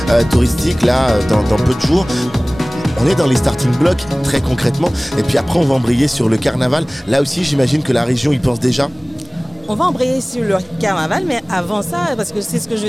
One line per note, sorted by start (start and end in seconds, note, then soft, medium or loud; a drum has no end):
0.00 1.05 D#3 medium
0.00 1.05 A#3 medium
0.00 1.05 D#4 medium
0.00 1.05 F#4 medium
0.00 1.05 A#4 medium
0.07 0.27 D#1 loud
0.07 closed hi-hat medium
0.20 closed hi-hat medium
0.33 0.52 D#2 medium
0.33 kick loud
0.33 closed hi-hat medium
0.45 closed hi-hat soft
0.58 0.77 D#1 medium
0.58 closed hi-hat medium
0.71 closed hi-hat medium
0.83 1.02 D#2 loud
0.83 kick loud
0.83 snare loud
0.83 closed hi-hat loud
0.96 closed hi-hat medium
1.08 1.27 D#1 medium
1.08 1.30 A#3 medium
1.08 1.30 D#4 medium
1.08 1.30 F#4 medium
1.08 1.30 A#4 loud
1.08 closed hi-hat medium
1.21 closed hi-hat medium
1.33 1.53 B1 medium
1.33 2.56 B2 medium
1.33 2.56 B3 medium
1.33 2.56 D#4 medium
1.33 2.56 F#4 medium
1.33 2.56 G#4 medium
1.33 kick loud
1.33 closed hi-hat medium
1.46 closed hi-hat medium
1.58 1.68 B2 medium
1.58 closed hi-hat medium
1.72 closed hi-hat medium
1.84 1.93 B1 loud
1.84 kick loud
1.84 snare loud
1.84 closed hi-hat medium
1.96 closed hi-hat soft
2.09 2.28 B2 loud
2.09 closed hi-hat medium
2.22 closed hi-hat medium
2.34 2.53 B1 medium
2.34 kick loud
2.34 closed hi-hat medium
2.47 closed hi-hat medium
2.59 3.07 B2 medium
2.59 2.69 B2 medium
2.59 3.07 B3 medium
2.59 3.07 D#4 medium
2.59 3.07 F#4 medium
2.59 3.07 B4 medium
2.59 snare medium
2.59 closed hi-hat medium
2.72 closed hi-hat soft
2.85 2.94 B1 loud
2.85 kick loud
2.85 snare loud
2.85 closed hi-hat loud
2.98 closed hi-hat medium
3.10 3.19 B2 medium
3.10 3.29 B3 medium
3.10 3.29 D#4 medium
3.10 3.29 F#4 medium
3.10 3.29 B4 medium
3.10 closed hi-hat medium
3.23 closed hi-hat medium
3.35 3.54 C#2 medium
3.35 5.09 C#3 medium
3.35 5.09 G#3 medium
3.35 5.09 C#4 medium
3.35 5.09 E4 medium
3.35 5.09 G#4 medium
3.35 kick loud
3.35 closed hi-hat loud
3.48 closed hi-hat medium
3.60 3.70 C#3 medium
3.60 closed hi-hat medium
3.73 closed hi-hat medium
3.85 3.95 C#2 loud
3.85 kick loud
3.85 closed hi-hat medium
3.98 closed hi-hat medium
4.11 4.30 C#3 loud
4.11 closed hi-hat medium
4.24 closed hi-hat soft
4.36 4.55 C#2 medium
4.36 kick loud
4.36 closed hi-hat loud
4.49 closed hi-hat soft
4.61 4.80 C#3 medium
4.61 closed hi-hat soft
4.74 closed hi-hat soft
4.86 5.06 C#2 loud
4.86 kick loud
4.86 closed hi-hat loud
4.99 closed hi-hat medium
5.12 5.34 C#3 medium
5.12 5.31 C#3 medium
5.12 5.34 G#3 medium
5.12 5.34 C#4 medium
5.12 5.34 E4 medium
5.12 5.34 G#4 medium
5.12 closed hi-hat medium
5.24 closed hi-hat soft
5.36 5.56 C#2 loud
5.36 6.60 C#3 medium
5.36 6.60 G#3 medium
5.36 6.60 C#4 medium
5.36 6.60 E4 medium
5.36 6.60 F#4 medium
5.36 kick loud
5.36 closed hi-hat medium
5.50 closed hi-hat soft
5.62 5.72 C#3 medium
5.62 closed hi-hat medium
5.74 closed hi-hat medium
5.87 5.97 C#2 medium
5.87 kick loud
5.87 closed hi-hat medium
6.00 closed hi-hat medium
6.12 6.32 C#3 loud
6.12 closed hi-hat medium
6.24 closed hi-hat medium
6.38 6.57 C#2 medium
6.38 kick loud
6.38 closed hi-hat medium
6.51 closed hi-hat soft
6.62 6.82 C#3 medium
6.62 7.10 C#3 medium
6.62 7.10 G#3 medium
6.62 7.10 C#4 medium
6.62 7.10 E4 medium
6.62 7.10 G#4 medium
6.62 closed hi-hat soft
6.75 closed hi-hat soft
6.88 7.07 C#2 loud
6.88 kick loud
6.88 closed hi-hat loud
7.01 closed hi-hat medium
7.13 7.33 C#3 medium
7.13 7.32 G#3 medium
7.13 7.33 C#4 medium
7.13 7.32 E4 medium
7.13 7.32 G#4 medium
7.13 closed hi-hat medium
7.26 closed hi-hat medium
7.39 7.58 D#2 loud
7.39 9.12 D#3 medium
7.39 9.12 A#3 medium
7.39 9.12 D#4 medium
7.39 9.12 F#4 medium
7.39 9.12 A#4 medium
7.39 kick loud
7.39 closed hi-hat medium
7.51 closed hi-hat medium
7.63 7.73 D#1 medium
7.63 closed hi-hat medium
7.76 closed hi-hat medium
7.89 7.99 D#2 loud
7.89 kick loud
7.89 closed hi-hat medium
8.02 closed hi-hat medium
8.14 8.33 D#1 medium
8.14 closed hi-hat medium
8.27 closed hi-hat medium
8.39 8.59 D#2 medium
8.39 kick loud
8.39 closed hi-hat medium
8.52 closed hi-hat soft
8.65 8.84 D#1 medium
8.65 closed hi-hat soft
8.77 closed hi-hat medium
8.90 9.09 D#2 loud
8.90 kick loud
8.90 closed hi-hat medium
9.02 closed hi-hat soft
9.15 9.34 D#1 medium
9.15 9.37 A#3 medium
9.15 9.37 D#4 medium
9.15 9.37 F#4 medium
9.15 9.37 A#4 medium
9.15 closed hi-hat medium
9.28 closed hi-hat medium
9.40 9.59 B1 loud
9.40 10.63 B2 medium
9.40 10.63 B3 medium
9.40 10.63 D#4 medium
9.40 10.63 F#4 medium
9.40 10.63 G#4 medium
9.40 kick loud
9.40 closed hi-hat loud
9.52 closed hi-hat medium
9.66 9.75 B2 medium
9.66 closed hi-hat medium
9.78 closed hi-hat medium
9.91 10.00 B1 medium
9.91 kick loud
9.91 closed hi-hat loud
10.03 closed hi-hat soft
10.15 10.35 B2 loud
10.15 closed hi-hat medium
10.29 closed hi-hat medium
10.41 10.60 B1 medium
10.41 kick loud
10.41 closed hi-hat loud
10.53 closed hi-hat medium
10.66 11.39 B2 medium
10.66 10.85 B2 loud
10.66 11.39 B3 medium
10.66 11.39 D#4 medium
10.66 11.39 F#4 medium
10.66 11.39 C#5 medium
10.66 closed hi-hat soft
10.79 closed hi-hat soft
10.91 11.11 B1 loud
10.91 kick loud
10.91 closed hi-hat loud
11.04 closed hi-hat medium
11.17 11.36 B2 medium
11.17 closed hi-hat medium
11.29 closed hi-hat soft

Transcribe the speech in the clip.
touristique, là, dans, dans peu de jours on est dans les starting blocks très concrètement et puis après on va embrayer sur le carnaval. Là aussi j'imagine que la région y pense déjà. On va embrayer sur le carnaval, mais avant ça, parce que c'est ce que je